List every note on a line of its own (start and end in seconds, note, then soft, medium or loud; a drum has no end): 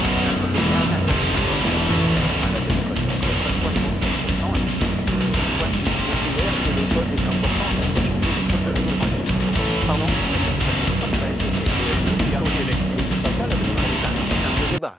0.02 0.29 B0 loud
0.02 0.28 B1 loud
0.02 0.28 F#2 loud
0.02 0.30 B2 loud
0.02 kick loud
0.02 ride loud
0.29 0.56 B0 medium
0.29 0.51 B1 medium
0.29 0.51 F#2 medium
0.29 ride medium
0.56 0.83 E1 loud
0.56 0.82 E2 medium
0.56 0.82 B2 loud
0.56 0.83 E3 loud
0.56 snare loud
0.56 ride loud
0.82 1.08 B0 medium
0.82 1.04 B1 medium
0.82 1.04 F#2 medium
0.82 ride medium
1.08 1.35 F1 medium
1.08 1.34 F2 medium
1.08 1.35 C3 medium
1.08 1.35 F3 loud
1.08 kick loud
1.08 ride loud
1.34 1.62 G1 medium
1.34 1.61 G2 medium
1.34 1.61 D3 medium
1.34 1.62 G3 loud
1.34 kick loud
1.34 ride medium
1.62 1.88 E1 loud
1.62 1.88 E2 medium
1.62 1.88 B2 loud
1.62 1.88 E3 loud
1.62 snare medium
1.89 2.14 A1 medium
1.89 2.15 A2 medium
1.89 2.15 E3 medium
1.89 2.15 A3 loud
1.89 mid tom medium
2.04 floor tom medium
2.16 2.34 B0 medium
2.16 2.41 B1 medium
2.16 2.41 F#2 medium
2.16 2.42 B2 medium
2.16 kick loud
2.16 open hi-hat medium
2.43 2.61 B0 medium
2.43 2.56 B1 medium
2.43 2.54 F#2 medium
2.43 kick medium
2.43 open hi-hat medium
2.56 2.69 B1 medium
2.56 2.69 F#2 medium
2.70 2.87 B0 medium
2.70 2.93 B1 medium
2.70 2.94 F#2 medium
2.70 kick loud
2.70 snare loud
2.70 open hi-hat medium
2.96 3.13 B0 medium
2.96 3.09 B1 medium
2.96 3.09 F#2 medium
2.96 kick medium
2.96 open hi-hat medium
3.10 3.22 B1 medium
3.10 3.23 F#2 medium
3.22 3.40 F#1 medium
3.22 3.47 B1 medium
3.22 3.48 F#2 medium
3.22 3.48 B2 loud
3.22 kick loud
3.22 open hi-hat medium
3.49 3.67 E1 medium
3.49 3.63 B1 medium
3.49 3.62 F#2 medium
3.49 kick medium
3.49 open hi-hat medium
3.64 3.76 B1 medium
3.64 3.76 F#2 medium
3.76 4.11 F#1 loud
3.76 4.00 B1 medium
3.76 4.00 F#2 medium
3.76 kick loud
3.76 snare loud
3.76 open hi-hat medium
4.02 4.13 B1 medium
4.02 4.14 F#2 medium
4.02 4.14 B2 loud
4.02 kick medium
4.02 open hi-hat medium
4.16 4.28 B1 medium
4.16 4.28 F#2 medium
4.28 4.64 B0 loud
4.28 4.52 B1 medium
4.28 4.52 F#2 medium
4.28 kick loud
4.28 open hi-hat medium
4.55 4.68 B1 medium
4.55 4.68 F#2 medium
4.55 kick medium
4.55 open hi-hat medium
4.69 4.81 B1 medium
4.69 4.81 F#2 medium
4.81 4.99 B0 medium
4.81 5.05 B1 medium
4.81 5.05 F#2 medium
4.81 kick loud
4.81 snare loud
4.81 open hi-hat medium
5.07 5.20 B1 medium
5.07 5.25 B1 medium
5.07 5.19 F#2 medium
5.07 kick medium
5.07 open hi-hat medium
5.21 5.33 B1 medium
5.21 5.33 F#2 medium
5.33 5.51 C1 medium
5.33 5.58 C2 medium
5.33 5.58 G2 loud
5.33 5.59 C3 loud
5.33 kick loud
5.33 open hi-hat medium
5.59 5.78 F#1 medium
5.59 5.72 C2 medium
5.59 5.72 G2 medium
5.59 kick medium
5.59 open hi-hat medium
5.73 5.85 C2 medium
5.73 5.86 G2 medium
5.86 6.04 F1 medium
5.86 6.10 F2 medium
5.86 6.11 C3 medium
5.86 6.11 F3 medium
5.86 kick loud
5.86 snare loud
5.86 open hi-hat medium
6.12 6.30 A#1 medium
6.12 6.24 F2 medium
6.12 6.23 C3 loud
6.12 6.24 F3 loud
6.12 kick medium
6.12 open hi-hat medium
6.24 6.37 F2 medium
6.24 6.37 C3 medium
6.37 6.57 B0 medium
6.37 6.63 B1 medium
6.37 6.63 F#2 medium
6.37 6.63 B2 medium
6.37 kick loud
6.37 open hi-hat medium
6.65 6.83 B0 medium
6.65 6.76 B1 medium
6.65 6.76 F#2 medium
6.65 kick medium
6.65 open hi-hat medium
6.77 6.89 B1 medium
6.77 6.89 F#2 medium
6.90 7.09 B0 medium
6.90 7.15 B1 medium
6.90 7.15 F#2 medium
6.90 kick loud
6.90 snare loud
6.90 open hi-hat medium
7.17 7.35 B0 medium
7.17 7.31 B1 medium
7.17 7.30 F#2 medium
7.17 kick medium
7.17 open hi-hat medium
7.32 7.42 B1 medium
7.32 7.43 F#2 medium
7.44 7.62 F#1 loud
7.44 7.69 B1 medium
7.44 7.69 F#2 medium
7.44 7.70 B2 medium
7.44 kick loud
7.44 open hi-hat medium
7.70 7.88 E1 medium
7.70 7.82 B1 medium
7.70 7.81 F#2 medium
7.70 kick medium
7.70 open hi-hat soft
7.82 7.94 B1 medium
7.82 7.95 F#2 medium
7.95 8.32 F#1 medium
7.95 8.20 B1 medium
7.95 8.20 F#2 medium
7.95 kick loud
7.95 snare loud
7.95 open hi-hat medium
8.22 8.35 B1 medium
8.22 8.34 F#2 medium
8.22 8.35 B2 loud
8.22 kick medium
8.22 open hi-hat medium
8.36 8.48 B1 medium
8.36 8.48 F#2 medium
8.49 8.85 B0 loud
8.49 8.73 B1 medium
8.49 8.73 F#2 medium
8.49 kick loud
8.49 open hi-hat medium
8.75 8.87 B1 medium
8.75 8.87 F#2 medium
8.75 kick medium
8.75 open hi-hat medium
8.88 8.99 B1 medium
8.88 8.99 F#2 medium
9.00 9.20 B0 medium
9.00 9.25 B1 medium
9.00 9.25 F#2 medium
9.00 kick loud
9.00 snare loud
9.00 open hi-hat medium
9.26 9.39 B1 medium
9.26 9.47 B1 medium
9.26 9.39 F#2 medium
9.26 kick medium
9.26 open hi-hat medium
9.40 9.53 B1 medium
9.40 9.54 F#2 medium
9.53 9.73 A1 medium
9.53 9.79 A2 medium
9.53 9.80 E3 medium
9.53 9.80 A3 loud
9.53 kick loud
9.53 open hi-hat medium
9.82 10.00 G#1 medium
9.82 9.93 A2 medium
9.82 9.93 E3 medium
9.82 kick medium
9.82 open hi-hat medium
9.94 10.07 A2 medium
9.94 10.08 E3 medium
10.08 10.26 F#1 medium
10.08 10.32 F#2 medium
10.08 10.33 C#3 medium
10.08 10.33 F#3 medium
10.08 kick loud
10.08 snare medium
10.33 10.52 A#1 medium
10.33 10.46 F#2 medium
10.33 10.46 C#3 medium
10.33 10.46 F#3 medium
10.33 mid tom medium
10.47 10.60 F#2 medium
10.47 10.61 C#3 medium
10.47 floor tom medium
10.60 10.78 B0 loud
10.60 10.86 B1 medium
10.60 10.86 F#2 loud
10.60 10.86 B2 loud
10.60 kick loud
10.60 open hi-hat medium
10.87 11.05 B0 medium
10.87 11.00 B1 medium
10.87 11.00 F#2 medium
10.87 kick medium
10.87 open hi-hat medium
11.01 11.13 B1 medium
11.01 11.13 F#2 medium
11.13 11.31 B0 medium
11.13 11.38 B1 medium
11.13 11.38 F#2 medium
11.13 kick loud
11.13 snare medium
11.13 open hi-hat medium
11.40 11.58 B0 medium
11.40 11.54 B1 medium
11.40 11.53 F#2 medium
11.40 kick medium
11.40 open hi-hat medium
11.54 11.67 B1 medium
11.54 11.67 F#2 medium
11.65 11.84 F#1 medium
11.65 11.92 B1 medium
11.65 11.92 F#2 medium
11.65 11.92 B2 loud
11.65 kick loud
11.65 open hi-hat medium
11.93 12.11 E1 medium
11.93 12.06 B1 medium
11.93 12.06 F#2 medium
11.93 kick medium
11.93 open hi-hat medium
12.07 12.18 B1 medium
12.07 12.18 F#2 medium
12.19 12.55 F#1 medium
12.19 12.43 B1 medium
12.19 12.43 F#2 medium
12.19 kick loud
12.19 snare loud
12.19 open hi-hat medium
12.46 12.57 B1 medium
12.46 12.57 F#2 medium
12.46 12.58 B2 loud
12.46 kick medium
12.46 open hi-hat medium
12.59 12.71 B1 medium
12.59 12.71 F#2 medium
12.72 13.07 B0 loud
12.72 12.96 B1 medium
12.72 12.96 F#2 medium
12.72 kick loud
12.72 open hi-hat medium
12.98 13.10 B1 medium
12.98 13.10 F#2 medium
12.98 kick medium
12.98 open hi-hat medium
13.11 13.23 B1 medium
13.11 13.24 F#2 medium
13.24 13.43 B0 medium
13.24 13.48 B1 medium
13.24 13.48 F#2 medium
13.24 kick loud
13.24 snare loud
13.24 open hi-hat medium
13.50 13.78 C#1 medium
13.50 13.63 B1 medium
13.50 13.63 F#2 medium
13.50 kick medium
13.50 open hi-hat medium
13.64 13.77 B1 medium
13.64 13.77 F#2 medium
13.77 13.95 C1 medium
13.77 14.02 C2 medium
13.77 14.02 G2 loud
13.77 14.02 C3 medium
13.77 kick loud
13.77 open hi-hat medium
14.03 14.22 C1 medium
14.03 14.15 C2 medium
14.03 14.15 G2 medium
14.03 kick medium
14.03 open hi-hat medium
14.16 14.29 C2 medium
14.16 14.29 G2 medium
14.29 14.48 F1 medium
14.29 14.54 F2 medium
14.29 14.55 C3 medium
14.29 14.55 F3 loud
14.29 kick loud
14.29 snare loud
14.29 open hi-hat medium
14.55 14.74 D#1 medium
14.55 14.67 F2 medium
14.55 14.67 C3 loud
14.55 14.68 F3 loud
14.55 kick medium
14.55 open hi-hat medium
14.69 14.78 F2 medium
14.69 14.78 C3 medium